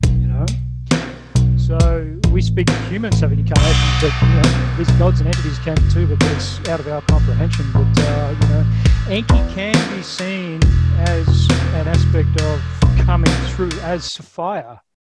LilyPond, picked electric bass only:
\new Staff \with { instrumentName = "Picked electric bass" } { \clef bass \time 4/4 \key a \major \tempo 4 = 68 b,,4. b,,4 a,,4 a,,8 | b,,8. b,,8. b,,4 fis,,4. | a,,8. a,,8. a,,4 e,4. | e,,8. e,,8. e,,4 b,,4. | }